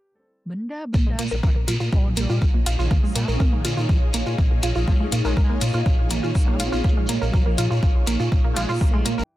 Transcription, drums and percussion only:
0.94 kick loud
0.94 shekere soft
1.19 closed hi-hat medium
1.19 shekere medium
1.31 shekere soft
1.43 kick loud
1.43 shekere soft
1.68 closed hi-hat medium
1.68 shekere medium
1.80 shekere soft
1.92 kick loud
1.92 shekere soft
2.16 closed hi-hat loud
2.16 shekere medium
2.29 shekere medium
2.41 kick loud
2.41 shekere soft
2.66 closed hi-hat medium
2.66 shekere medium
2.79 shekere soft
2.90 kick loud
2.90 shekere soft
3.16 closed hi-hat loud
3.16 shekere medium
3.28 shekere soft
3.40 kick loud
3.40 shekere soft
3.65 closed hi-hat medium
3.65 shekere loud
3.77 shekere soft
3.89 kick loud
3.89 shekere soft
4.14 closed hi-hat loud
4.14 shekere medium
4.26 shekere medium
4.38 kick loud
4.38 shekere soft
4.63 closed hi-hat medium
4.63 shekere medium
4.75 shekere medium
4.88 kick loud
4.88 shekere soft
5.12 closed hi-hat loud
5.12 shekere medium
5.25 shekere medium
5.37 kick loud
5.37 shekere soft
5.61 closed hi-hat medium
5.61 shekere medium
5.73 shekere soft
5.86 kick loud
5.86 shekere soft
6.10 closed hi-hat loud
6.10 shekere medium
6.23 shekere medium
6.35 kick loud
6.35 shekere soft
6.60 closed hi-hat loud
6.60 shekere loud
6.72 shekere soft
6.84 kick loud
6.84 shekere soft
7.09 closed hi-hat loud
7.09 shekere medium
7.22 shekere soft
7.33 kick loud
7.33 shekere soft
7.58 closed hi-hat medium
7.58 shekere medium
7.71 shekere soft
7.82 kick loud
7.82 shekere soft
8.07 closed hi-hat loud
8.07 shekere loud
8.19 shekere medium
8.32 kick loud
8.32 shekere soft
8.56 closed hi-hat medium
8.56 shekere medium
8.69 shekere medium
8.81 kick loud
8.81 shekere soft
9.05 closed hi-hat loud
9.05 shekere medium
9.19 shekere medium

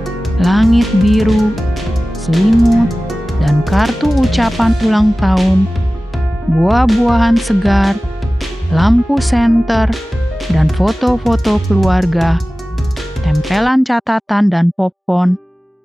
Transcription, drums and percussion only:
0.06 closed hi-hat medium
0.25 kick loud
0.25 closed hi-hat medium
0.44 closed hi-hat medium
0.63 kick loud
0.63 open hi-hat medium
0.82 snare loud
0.82 closed hi-hat loud
1.01 kick medium
1.01 closed hi-hat soft
1.07 closed hi-hat medium
1.14 closed hi-hat medium
1.20 kick loud
1.20 closed hi-hat medium
1.29 snare loud
1.39 closed hi-hat medium
1.58 kick loud
1.58 closed hi-hat medium
1.77 snare medium
1.77 closed hi-hat medium
1.86 kick medium
1.96 closed hi-hat medium
2.15 closed hi-hat medium
2.34 snare loud
2.34 closed hi-hat medium
2.53 kick medium
2.53 closed hi-hat soft
2.59 closed hi-hat medium
2.65 closed hi-hat medium
2.72 closed hi-hat medium
2.91 closed hi-hat medium
3.10 closed hi-hat medium
3.29 kick loud
3.29 closed hi-hat medium
3.48 closed hi-hat medium
3.67 kick loud
3.67 closed hi-hat medium
3.67 open hi-hat medium
3.73 closed hi-hat medium
3.79 closed hi-hat medium
3.86 snare loud
3.86 closed hi-hat loud
4.05 kick medium
4.05 closed hi-hat medium
4.11 closed hi-hat medium
4.17 closed hi-hat medium
4.24 kick loud
4.24 snare medium
4.24 closed hi-hat medium
4.33 snare medium
4.43 snare loud
4.43 open hi-hat medium
4.52 snare loud
4.62 kick loud
4.62 crash medium
4.81 snare medium
5.19 kick loud
5.38 snare loud
5.76 kick loud
6.14 kick loud
6.71 kick loud
6.90 snare loud
7.08 kick medium
7.37 snare loud
7.65 kick loud
7.84 snare medium
8.22 kick loud
8.41 snare loud
8.79 kick loud
9.17 kick loud
9.74 kick loud
9.93 snare loud
10.12 kick medium
10.41 snare loud
10.50 kick loud
10.69 kick loud
10.69 closed hi-hat medium
10.88 snare medium
10.88 closed hi-hat medium
11.07 closed hi-hat medium
11.26 kick loud
11.26 closed hi-hat medium
11.32 closed hi-hat medium
11.39 closed hi-hat medium
11.45 snare loud
11.45 closed hi-hat medium
11.64 closed hi-hat medium
11.83 kick medium
11.83 closed hi-hat medium
12.02 closed hi-hat medium
12.21 kick loud
12.21 closed hi-hat medium
12.40 closed hi-hat medium
12.59 closed hi-hat medium
12.78 kick loud
12.78 closed hi-hat medium
12.84 closed hi-hat medium
12.91 closed hi-hat medium
12.97 snare loud
12.97 closed hi-hat medium
13.16 kick medium
13.16 closed hi-hat medium
13.35 closed hi-hat medium
13.45 snare loud
13.54 closed hi-hat medium

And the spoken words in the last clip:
langit biru, selimut, dan kartu ucapan ulang tahun, buah-buahan segar, lampu senter, dan foto-foto keluarga, tempelan catatan dan popcorn,